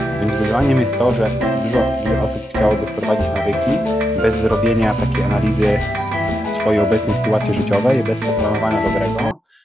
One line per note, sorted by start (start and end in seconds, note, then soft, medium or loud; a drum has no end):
0.00 0.54 C2 medium
0.00 0.26 G4 medium
0.00 0.27 B4 medium
0.12 0.39 E3 medium
0.12 0.39 E4 medium
0.12 0.39 E5 medium
0.12 high conga soft
0.12 long guiro medium
0.28 0.58 G4 medium
0.28 0.59 C5 medium
0.28 high conga soft
0.28 high timbale medium
0.44 0.58 G3 medium
0.44 0.58 G4 medium
0.44 0.58 B4 medium
0.44 high conga medium
0.44 high timbale medium
0.44 low timbale medium
0.44 short guiro medium
0.44 claves medium
0.60 1.05 G2 loud
0.60 0.87 E3 medium
0.60 0.87 E4 medium
0.60 1.38 B4 medium
0.60 1.39 D5 medium
0.60 0.87 E5 medium
0.60 high conga soft
0.60 short guiro medium
0.77 high conga soft
0.77 high timbale medium
0.77 long guiro medium
0.77 claves medium
0.92 1.19 G3 medium
0.92 1.19 G4 medium
0.92 1.20 B4 medium
0.92 high conga soft
0.92 high timbale medium
1.09 1.39 C2 medium
1.09 high conga medium
1.09 low timbale medium
1.09 short guiro medium
1.24 1.38 G3 medium
1.24 1.39 G4 medium
1.24 1.39 B4 medium
1.24 high conga medium
1.24 high timbale medium
1.24 short guiro medium
1.40 1.54 C2 medium
1.40 1.52 C4 loud
1.40 1.51 E4 medium
1.40 1.51 G4 medium
1.40 1.52 C5 loud
1.40 1.53 C5 medium
1.40 1.53 E5 medium
1.40 1.53 G5 medium
1.40 high conga medium
1.40 high timbale loud
1.40 long guiro loud
1.40 claves medium
1.73 1.86 C2 medium
1.73 1.84 C4 medium
1.73 1.84 E4 medium
1.73 1.84 G4 medium
1.73 1.84 C5 medium
1.73 1.85 C5 loud
1.73 1.85 E5 medium
1.73 1.85 G5 loud
1.73 high conga medium
1.73 high timbale medium
1.73 long guiro loud
1.73 claves loud
2.06 2.18 C2 medium
2.06 2.16 C4 medium
2.06 2.16 E4 medium
2.06 2.16 G4 medium
2.06 2.17 C5 medium
2.06 2.18 C5 medium
2.06 2.18 E5 medium
2.06 2.18 G5 medium
2.06 high conga medium
2.06 high timbale medium
2.06 long guiro medium
2.06 claves medium
2.54 2.67 C2 medium
2.54 2.65 C4 medium
2.54 2.65 E4 medium
2.54 2.66 G4 medium
2.54 2.66 C5 medium
2.54 2.66 E5 medium
2.54 2.66 G5 loud
2.54 high conga medium
2.54 high timbale loud
2.54 long guiro medium
2.54 claves medium
2.71 2.98 E3 medium
2.71 2.98 E4 medium
2.71 2.98 E5 medium
2.71 high conga soft
2.71 high timbale medium
2.71 long guiro medium
2.87 high timbale medium
3.03 3.17 A3 medium
3.03 3.17 A4 medium
3.03 3.34 C5 medium
3.03 3.37 E5 loud
3.03 3.17 A5 medium
3.03 high conga medium
3.03 high timbale medium
3.03 low timbale soft
3.03 short guiro medium
3.03 claves medium
3.19 3.65 E2 loud
3.19 3.46 G3 medium
3.19 3.46 G4 medium
3.19 3.46 G5 medium
3.19 high conga soft
3.19 short guiro medium
3.36 3.42 E5 loud
3.36 3.44 G5 loud
3.36 high conga soft
3.36 low conga medium
3.36 high timbale medium
3.36 long guiro medium
3.36 claves medium
3.52 3.79 E3 medium
3.52 3.79 E4 medium
3.52 3.82 C5 medium
3.52 3.86 E5 medium
3.52 3.79 E5 medium
3.52 high conga soft
3.52 low conga medium
3.52 high timbale medium
3.68 4.44 D2 medium
3.68 high conga medium
3.68 low timbale medium
3.68 short guiro medium
3.85 4.11 A3 medium
3.85 4.15 A4 medium
3.85 4.12 A4 medium
3.85 4.18 D5 medium
3.85 4.12 A5 medium
3.85 high conga soft
3.85 short guiro medium
4.00 high conga soft
4.00 high timbale loud
4.00 long guiro medium
4.00 claves medium
4.17 4.44 F4 medium
4.17 4.47 A4 medium
4.17 4.51 C5 medium
4.17 4.44 F5 medium
4.17 4.44 F6 medium
4.33 high conga loud
4.33 high timbale medium
4.33 low timbale soft
4.33 short guiro medium
4.49 4.79 G1 loud
4.49 4.76 D4 medium
4.49 4.79 B4 medium
4.49 4.76 D5 medium
4.49 4.80 D5 medium
4.49 4.76 D6 medium
4.49 high conga soft
4.49 short guiro medium
4.66 high conga soft
4.66 high timbale medium
4.66 long guiro medium
4.66 claves medium
4.82 4.97 B1 medium
4.82 5.09 B3 medium
4.82 5.09 B4 medium
4.82 5.09 B5 medium
4.82 high conga soft
4.82 high timbale medium
4.98 5.73 C2 medium
4.98 high conga medium
4.98 low timbale medium
4.98 short guiro medium
5.14 5.28 B3 medium
5.14 5.28 B4 medium
5.14 5.28 B5 medium
5.14 high conga medium
5.14 high timbale loud
5.14 short guiro medium
5.14 claves medium
5.31 5.58 E3 medium
5.31 5.58 E4 medium
5.31 5.58 E5 medium
5.31 high conga soft
5.31 high timbale medium
5.31 long guiro medium
5.46 high conga soft
5.46 high timbale medium
5.62 5.76 B3 medium
5.62 5.76 B4 medium
5.62 5.93 E5 medium
5.62 5.94 G5 loud
5.62 5.76 B5 medium
5.62 high conga loud
5.62 high timbale medium
5.62 low timbale medium
5.62 short guiro medium
5.62 claves medium
5.78 6.24 G2 loud
5.78 6.06 G3 medium
5.78 6.06 G4 medium
5.78 6.06 G5 medium
5.78 high conga soft
5.78 short guiro medium
5.95 6.11 G5 loud
5.95 6.11 B5 medium
5.95 high conga soft
5.95 low conga medium
5.95 high timbale medium
5.95 long guiro medium
5.95 claves medium
6.11 6.38 E3 medium
6.11 6.39 E4 medium
6.11 6.42 E5 medium
6.11 6.39 E5 medium
6.11 6.45 G5 medium
6.11 high conga soft
6.11 low conga medium
6.11 high timbale medium
6.27 7.03 E2 medium
6.27 high conga medium
6.27 low timbale medium
6.27 short guiro medium
6.43 6.70 G#3 medium
6.43 6.71 G#4 medium
6.43 6.74 B4 medium
6.43 6.74 E5 loud
6.43 6.71 G#5 medium
6.43 high conga soft
6.43 short guiro medium
6.60 high conga soft
6.60 high timbale medium
6.60 long guiro medium
6.60 claves medium
6.75 7.03 E4 medium
6.75 7.06 B4 medium
6.75 7.06 D5 medium
6.75 7.03 E5 medium
6.75 7.03 E6 medium
6.75 high conga soft
6.91 high conga loud
6.91 high timbale medium
6.91 low timbale soft
6.91 short guiro medium
7.08 7.53 B1 loud
7.08 7.35 B3 medium
7.08 7.35 B4 medium
7.08 7.39 B4 medium
7.08 7.39 E5 medium
7.08 7.35 B5 medium
7.08 high conga soft
7.08 short guiro medium
7.24 high conga soft
7.24 high timbale medium
7.24 long guiro medium
7.24 claves medium
7.41 7.67 G#3 medium
7.41 7.67 G#4 medium
7.41 7.68 G#5 medium
7.41 high conga soft
7.41 high timbale medium
7.56 8.32 A1 medium
7.56 high conga medium
7.56 low timbale medium
7.56 short guiro medium
7.73 7.86 A3 medium
7.73 7.87 A4 medium
7.73 7.87 A5 medium
7.73 high conga medium
7.73 high timbale loud
7.73 short guiro medium
7.73 claves medium
7.89 8.15 E3 medium
7.89 8.15 E4 medium
7.89 8.16 E5 medium
7.89 high conga soft
7.89 high timbale medium
7.89 long guiro medium
8.06 high conga soft
8.06 high timbale medium
8.21 8.35 A3 medium
8.21 8.35 A4 medium
8.21 8.53 B4 medium
8.21 8.53 D5 loud
8.21 8.35 A5 medium
8.21 high conga loud
8.21 high timbale medium
8.21 low timbale medium
8.21 short guiro medium
8.21 claves medium
8.37 8.82 E2 medium
8.37 8.64 G3 medium
8.37 8.65 G4 medium
8.37 8.65 G5 medium
8.37 high conga soft
8.37 short guiro medium
8.54 8.70 E5 medium
8.54 8.71 A5 loud
8.54 high conga soft
8.54 low conga medium
8.54 high timbale medium
8.54 long guiro medium
8.54 claves medium
8.70 8.97 E3 medium
8.70 8.97 E4 medium
8.70 9.01 E5 loud
8.70 8.98 E5 medium
8.70 9.01 A5 loud
8.70 high conga soft
8.70 high timbale medium
8.86 9.31 A1 loud
8.86 high conga medium
8.86 low timbale medium
8.86 short guiro medium
9.03 9.29 A3 medium
9.03 9.29 A4 medium
9.03 9.30 A5 medium
9.03 high conga soft
9.03 short guiro medium
9.19 9.31 C#5 medium
9.19 9.31 G5 loud
9.19 high conga soft
9.19 high timbale loud
9.19 long guiro medium
9.19 claves medium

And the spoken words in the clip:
więc wyzwaniem jest to, że dużo osób chciałoby wprowadzić nawyki bez zrobienia takiej analizy e, swojej obecnej sytuacji życiowej, bez poplanowania dobrego.